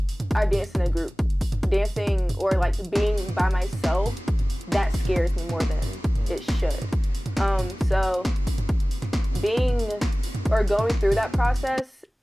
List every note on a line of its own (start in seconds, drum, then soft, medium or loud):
0.09 open hi-hat loud
0.20 closed hi-hat medium
0.20 mid tom medium
0.31 kick loud
0.31 closed hi-hat medium
0.42 closed hi-hat soft
0.53 mid tom medium
0.53 open hi-hat medium
0.64 closed hi-hat medium
0.75 kick loud
0.75 closed hi-hat medium
0.86 closed hi-hat medium
0.86 mid tom medium
0.97 open hi-hat loud
1.08 closed hi-hat medium
1.19 kick loud
1.19 closed hi-hat medium
1.30 closed hi-hat medium
1.41 kick medium
1.41 open hi-hat loud
1.52 closed hi-hat medium
1.52 mid tom medium
1.63 kick loud
1.63 closed hi-hat loud
1.74 closed hi-hat medium
1.85 open hi-hat loud
1.96 closed hi-hat medium
1.96 mid tom medium
2.07 kick loud
2.07 closed hi-hat medium
2.18 closed hi-hat medium
2.29 mid tom medium
2.29 open hi-hat loud
2.40 closed hi-hat medium
2.51 kick loud
2.51 closed hi-hat loud
2.62 closed hi-hat medium
2.62 mid tom medium
2.73 open hi-hat loud
2.85 closed hi-hat medium
2.95 kick loud
2.95 snare loud
2.95 closed hi-hat loud
3.07 closed hi-hat medium
3.17 open hi-hat loud
3.29 closed hi-hat medium
3.29 mid tom medium
3.40 kick loud
3.40 closed hi-hat loud
3.51 closed hi-hat medium
3.62 open hi-hat loud
3.73 closed hi-hat medium
3.73 mid tom medium
3.84 kick loud
3.84 snare loud
3.84 closed hi-hat loud
3.95 closed hi-hat medium
4.06 mid tom medium
4.06 open hi-hat loud
4.17 closed hi-hat medium
4.28 kick loud
4.28 closed hi-hat loud
4.39 closed hi-hat medium
4.39 mid tom medium
4.50 open hi-hat loud
4.61 closed hi-hat medium
4.72 kick loud
4.72 snare loud
4.72 closed hi-hat loud
4.83 closed hi-hat medium
4.94 kick medium
4.94 open hi-hat loud
5.05 closed hi-hat medium
5.05 mid tom medium
5.16 kick loud
5.16 closed hi-hat loud
5.27 closed hi-hat medium
5.38 open hi-hat loud
5.49 snare soft
5.49 closed hi-hat medium
5.49 mid tom medium
5.60 kick loud
5.60 snare loud
5.60 closed hi-hat loud
5.71 closed hi-hat medium
5.82 mid tom medium
5.82 open hi-hat loud
5.93 closed hi-hat medium
6.04 kick loud
6.04 closed hi-hat medium
6.15 closed hi-hat medium
6.15 mid tom medium
6.26 open hi-hat loud
6.38 closed hi-hat medium
6.48 kick loud
6.48 snare loud
6.48 closed hi-hat medium
6.60 closed hi-hat medium
6.70 open hi-hat loud
6.82 closed hi-hat medium
6.82 mid tom medium
6.93 kick loud
6.93 closed hi-hat medium
7.04 closed hi-hat medium
7.15 open hi-hat loud
7.26 closed hi-hat medium
7.26 mid tom medium
7.37 kick loud
7.37 snare loud
7.37 closed hi-hat medium
7.48 closed hi-hat medium
7.59 mid tom medium
7.59 open hi-hat loud
7.70 closed hi-hat medium
7.81 kick loud
7.81 closed hi-hat medium
7.92 closed hi-hat medium
7.92 mid tom medium
8.03 open hi-hat loud
8.14 closed hi-hat medium
8.25 kick loud
8.25 snare loud
8.25 closed hi-hat medium
8.36 closed hi-hat medium
8.47 kick medium
8.47 open hi-hat loud
8.58 closed hi-hat medium
8.58 mid tom loud
8.69 kick loud
8.69 closed hi-hat loud
8.80 closed hi-hat medium
8.91 open hi-hat loud
9.02 snare soft
9.02 closed hi-hat medium
9.02 mid tom loud
9.13 kick loud
9.13 snare loud
9.13 closed hi-hat medium
9.24 closed hi-hat medium
9.35 mid tom medium
9.35 open hi-hat loud
9.46 closed hi-hat medium
9.57 kick loud
9.57 closed hi-hat medium
9.68 closed hi-hat soft
9.68 mid tom medium
9.79 open hi-hat loud
9.90 closed hi-hat medium
10.01 kick loud
10.01 snare loud
10.01 closed hi-hat medium
10.12 closed hi-hat medium
10.23 open hi-hat loud
10.35 closed hi-hat medium
10.35 mid tom loud
10.45 kick loud
10.45 closed hi-hat medium
10.57 closed hi-hat medium
10.68 open hi-hat loud
10.79 closed hi-hat soft
10.79 mid tom loud
10.90 kick loud
10.90 snare loud
10.90 closed hi-hat medium
11.01 closed hi-hat soft
11.12 mid tom medium
11.12 open hi-hat loud
11.23 closed hi-hat soft
11.34 kick loud
11.34 closed hi-hat medium
11.45 closed hi-hat soft
11.45 mid tom medium
11.56 open hi-hat loud
11.67 closed hi-hat soft